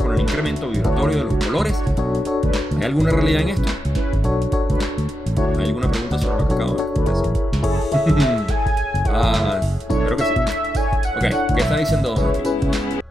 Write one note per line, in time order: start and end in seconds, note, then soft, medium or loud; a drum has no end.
0.00 0.86 D4 medium
0.00 0.85 F#4 medium
0.00 0.85 A4 medium
0.00 0.86 C#5 loud
0.00 0.86 E5 medium
0.00 kick medium
0.17 0.25 D2 medium
0.17 0.27 D4 medium
0.17 0.27 A4 medium
0.17 0.28 B4 medium
0.17 kick loud
0.17 closed hi-hat medium
0.28 snare loud
0.28 clap medium
0.28 closed hi-hat medium
0.46 0.54 D2 medium
0.46 closed hi-hat soft
0.56 closed hi-hat medium
0.74 0.82 A1 medium
0.74 closed hi-hat soft
0.84 1.19 D2 loud
0.84 1.02 D4 medium
0.84 1.90 E4 medium
0.84 1.02 F#4 medium
0.84 1.90 F#4 medium
0.84 1.90 A4 medium
0.84 0.93 B4 medium
0.84 1.02 C#5 loud
0.84 kick loud
0.84 closed hi-hat medium
0.92 1.93 C#5 medium
1.02 closed hi-hat medium
1.12 closed hi-hat medium
1.30 1.38 C#2 medium
1.30 1.41 D4 medium
1.30 1.41 F#4 medium
1.30 1.41 C#5 medium
1.30 kick loud
1.30 closed hi-hat medium
1.41 muted fingered electric bass stroke soft
1.41 snare loud
1.41 clap medium
1.41 closed hi-hat medium
1.58 1.67 D2 medium
1.58 closed hi-hat soft
1.69 1.86 D4 medium
1.69 1.87 F#4 medium
1.69 1.87 C#5 medium
1.69 kick medium
1.69 closed hi-hat medium
1.87 1.95 C#2 medium
1.87 kick medium
1.87 closed hi-hat soft
1.97 2.19 B1 loud
1.97 2.24 D4 medium
1.97 2.24 F#4 medium
1.97 2.24 A4 medium
1.97 2.25 C#5 loud
1.97 closed hi-hat medium
2.15 closed hi-hat soft
2.25 3.05 D4 medium
2.25 3.05 F#4 medium
2.25 3.05 A4 medium
2.25 3.06 C#5 medium
2.25 muted fingered electric bass stroke soft
2.25 closed hi-hat medium
2.43 2.51 D2 medium
2.43 2.54 D4 medium
2.43 2.54 A4 medium
2.43 2.54 B4 medium
2.43 kick loud
2.43 closed hi-hat medium
2.53 muted fingered electric bass stroke soft
2.53 snare loud
2.53 clap medium
2.53 closed hi-hat medium
2.71 2.79 D2 medium
2.71 closed hi-hat soft
2.82 closed hi-hat medium
2.99 3.08 G#1 medium
2.99 closed hi-hat soft
3.10 3.45 C#2 loud
3.10 3.28 C#4 medium
3.10 4.16 E4 medium
3.10 3.28 E4 medium
3.10 4.16 G#4 medium
3.10 3.28 B4 loud
3.10 4.16 B4 medium
3.10 4.17 C#5 loud
3.10 kick loud
3.10 closed hi-hat medium
3.28 closed hi-hat medium
3.39 closed hi-hat medium
3.57 3.65 B1 medium
3.57 3.67 C#4 medium
3.57 3.67 E4 medium
3.57 3.67 B4 medium
3.57 kick loud
3.57 closed hi-hat medium
3.67 snare loud
3.67 clap medium
3.67 closed hi-hat medium
3.85 3.93 C#2 medium
3.85 closed hi-hat soft
3.95 4.13 C#4 medium
3.95 4.13 E4 medium
3.95 4.13 B4 medium
3.95 kick medium
3.95 snare medium
3.95 closed hi-hat medium
4.13 4.21 G#1 medium
4.13 kick loud
4.13 closed hi-hat soft
4.24 4.45 B1 loud
4.24 4.50 D4 medium
4.24 4.50 F#4 medium
4.24 4.51 A4 medium
4.24 4.51 C#5 loud
4.24 closed hi-hat medium
4.42 closed hi-hat soft
4.52 5.31 D4 medium
4.52 5.31 F#4 medium
4.52 5.32 A4 medium
4.52 5.32 C#5 loud
4.52 muted fingered electric bass stroke soft
4.52 kick loud
4.52 closed hi-hat medium
4.70 4.78 D2 medium
4.70 4.80 D4 medium
4.70 4.80 A4 medium
4.70 4.81 B4 medium
4.70 kick medium
4.70 closed hi-hat medium
4.80 snare loud
4.80 clap medium
4.80 closed hi-hat medium
4.98 5.06 D2 medium
4.98 closed hi-hat soft
5.09 closed hi-hat medium
5.26 5.34 A1 medium
5.26 closed hi-hat soft
5.37 5.71 D2 loud
5.37 5.54 D4 medium
5.37 6.42 E4 medium
5.37 5.54 F#4 medium
5.37 6.43 F#4 medium
5.37 5.94 A4 medium
5.37 5.55 C#5 loud
5.37 5.94 C#5 loud
5.37 kick loud
5.37 closed hi-hat medium
5.55 closed hi-hat medium
5.65 closed hi-hat medium
5.83 5.91 C#2 medium
5.83 5.93 D4 medium
5.83 5.94 F#4 medium
5.83 5.94 C#5 medium
5.83 kick loud
5.83 closed hi-hat medium
5.93 muted fingered electric bass stroke soft
5.93 snare loud
5.93 clap loud
5.93 closed hi-hat medium
6.11 6.19 D2 medium
6.11 6.21 D5 medium
6.11 6.22 F#5 medium
6.11 closed hi-hat soft
6.21 6.39 D4 medium
6.21 6.39 F#4 medium
6.21 6.40 B4 medium
6.21 6.40 C#5 medium
6.21 6.39 D5 medium
6.21 kick medium
6.21 snare medium
6.21 closed hi-hat medium
6.39 6.47 C#2 medium
6.39 6.50 A4 medium
6.39 6.50 C#5 medium
6.39 kick loud
6.39 closed hi-hat soft
6.50 6.71 B1 loud
6.50 6.77 D4 medium
6.50 6.77 F#4 medium
6.50 6.77 A4 medium
6.50 6.77 C#5 loud
6.50 closed hi-hat medium
6.68 closed hi-hat medium
6.78 7.07 D4 medium
6.78 7.07 F#4 medium
6.78 7.07 A4 medium
6.78 7.06 C#5 loud
6.78 closed hi-hat medium
6.96 7.04 D2 medium
6.96 7.07 D4 medium
6.96 7.07 A4 medium
6.96 7.07 B4 medium
6.96 kick loud
6.96 closed hi-hat medium
7.06 7.20 F#1 loud
7.06 7.59 E4 medium
7.06 7.59 G#4 medium
7.06 7.60 A#4 medium
7.06 7.60 C#5 loud
7.06 kick medium
7.06 closed hi-hat medium
7.24 7.33 A1 medium
7.24 kick medium
7.24 closed hi-hat soft
7.35 kick medium
7.35 closed hi-hat medium
7.52 7.61 C#2 medium
7.52 snare medium
7.52 closed hi-hat medium
7.63 7.77 F#1 loud
7.63 7.89 E4 medium
7.63 7.81 E4 loud
7.63 7.90 G#4 medium
7.63 7.81 G#4 medium
7.63 7.90 A4 medium
7.63 7.81 A4 loud
7.63 7.90 C#5 loud
7.63 kick loud
7.63 closed hi-hat medium
7.63 crash loud
7.81 closed hi-hat medium
7.91 8.97 E4 medium
7.91 8.97 G#4 medium
7.91 8.97 A4 medium
7.91 8.98 C#5 medium
7.91 8.51 E5 loud
7.91 muted fingered electric bass stroke soft
7.91 closed hi-hat medium
8.09 8.18 F#2 loud
8.09 8.20 E4 medium
8.09 8.20 G#4 medium
8.09 8.20 A4 medium
8.09 kick loud
8.09 closed hi-hat medium
8.20 snare loud
8.20 clap loud
8.20 closed hi-hat medium
8.38 closed hi-hat soft
8.48 8.66 E4 medium
8.48 8.66 G#4 medium
8.48 8.66 A4 medium
8.48 9.08 G#5 loud
8.48 kick medium
8.48 snare medium
8.48 closed hi-hat medium
8.66 kick medium
8.66 closed hi-hat soft
8.77 closed hi-hat medium
8.94 9.02 F#1 medium
8.94 closed hi-hat soft
9.05 9.84 E4 medium
9.05 9.84 G#4 medium
9.05 9.84 A4 medium
9.05 9.85 C#5 medium
9.05 9.26 F#5 loud
9.05 kick loud
9.05 closed hi-hat medium
9.23 9.31 A1 medium
9.23 9.33 E4 medium
9.23 9.33 G#4 medium
9.23 9.33 A4 medium
9.23 9.63 E5 medium
9.23 kick loud
9.23 closed hi-hat medium
9.33 9.47 F#1 loud
9.33 snare loud
9.33 clap medium
9.33 closed hi-hat medium
9.52 closed hi-hat soft
9.62 9.75 F#1 medium
9.62 open hi-hat medium
9.80 closed hi-hat soft
9.90 10.04 B1 loud
9.90 10.16 D4 medium
9.90 10.07 D4 medium
9.90 10.16 E4 medium
9.90 10.07 E4 medium
9.90 10.16 A4 medium
9.90 10.07 A4 medium
9.90 10.07 C#5 loud
9.90 10.17 C#5 loud
9.90 kick loud
9.90 closed hi-hat medium
9.90 tambourine medium
10.08 closed hi-hat medium
10.18 11.23 D4 medium
10.18 11.24 E4 medium
10.18 11.24 A4 medium
10.18 11.24 C#5 medium
10.18 10.77 E5 medium
10.18 muted fingered electric bass stroke soft
10.18 closed hi-hat medium
10.18 tambourine medium
10.36 10.44 B2 loud
10.36 10.46 D4 medium
10.36 10.46 E4 medium
10.36 10.46 A4 medium
10.36 10.46 C#5 medium
10.36 kick loud
10.36 closed hi-hat medium
10.47 snare loud
10.47 clap medium
10.47 closed hi-hat medium
10.47 tambourine medium
10.65 closed hi-hat soft
10.75 10.92 D4 medium
10.75 10.92 E4 medium
10.75 10.93 A4 medium
10.75 10.93 C#5 medium
10.75 11.04 G#5 loud
10.75 kick loud
10.75 closed hi-hat medium
10.75 tambourine medium
10.92 kick loud
10.92 closed hi-hat soft
11.03 11.30 F#5 loud
11.03 closed hi-hat medium
11.03 tambourine medium
11.21 11.29 B1 medium
11.21 closed hi-hat medium
11.31 12.10 D4 medium
11.31 12.11 E4 medium
11.31 12.11 A4 medium
11.31 12.11 C#5 medium
11.31 11.59 F#5 medium
11.31 closed hi-hat medium
11.31 tambourine medium
11.49 11.57 D2 medium
11.49 11.60 D4 medium
11.49 11.60 E4 medium
11.49 11.60 A4 medium
11.49 11.60 C#5 medium
11.49 kick loud
11.49 closed hi-hat medium
11.59 11.73 B1 loud
11.59 12.03 E5 medium
11.59 snare loud
11.59 clap medium
11.59 closed hi-hat medium
11.59 tambourine medium
11.77 closed hi-hat soft
11.88 12.02 G#1 medium
11.88 open hi-hat medium
12.06 closed hi-hat medium
12.16 12.30 C#2 loud
12.16 13.01 C#3 medium
12.16 13.01 G#3 medium
12.16 13.01 B3 medium
12.16 12.43 C#4 medium
12.16 13.01 E4 medium
12.16 12.34 E4 medium
12.16 12.43 E4 medium
12.16 12.43 G#4 medium
12.16 12.34 B4 medium
12.16 12.44 B4 loud
12.16 12.34 C#5 loud
12.16 kick loud
12.16 closed hi-hat medium
12.16 tambourine medium
12.34 closed hi-hat medium
12.45 13.01 C#4 loud
12.45 13.01 E4 medium
12.45 13.01 G#4 medium
12.45 13.01 B4 loud
12.45 muted fingered electric bass stroke soft
12.45 closed hi-hat medium
12.45 tambourine medium
12.62 12.70 C#3 loud
12.62 12.73 E4 medium
12.62 12.73 B4 medium
12.62 12.73 C#5 medium
12.62 kick loud
12.62 closed hi-hat medium
12.73 snare loud
12.73 clap medium
12.73 closed hi-hat medium
12.73 tambourine loud
12.91 closed hi-hat soft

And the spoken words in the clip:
con el incremento vibratorio de los colores, ¿hay alguna realidad en esto? ¿Hay alguna pregunta sobre lo que acabo de decir? ah, espero que sí. Ok, ¿qué está diciendo Don aquí?